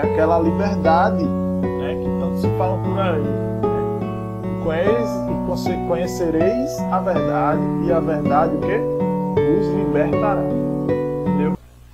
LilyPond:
\new Staff \with { instrumentName = "Nylon-string guitar" } { \time 3/4 \key fis \minor \tempo 4 = 79 << { a'4 cis''4 b'4 | a'4. gis'8 fis'4 | d''4 fis''4 e''4 | d''4. cis''8 b'4 |
\key b \dorian a'4 cis''4 b'4 | } \\ { fis,8 fis8 fis'8 cis'8 fis'8 fis8 | a,8 fis8 a8 fis8 a8 fis8 | b,8 fis8 fis'8 b'8 fis'8 fis8 | d8 fis8 fis'8 b8 fis'8 fis8 |
d8 fis8 fis'8 b8 fis'8 fis8 | } >> }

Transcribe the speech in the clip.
aquela liberdade né, que tanto se falam por aí. Né? E, conhece, e conhecereis a verdade, e a verdade o que? Vos libertará. Entendeu?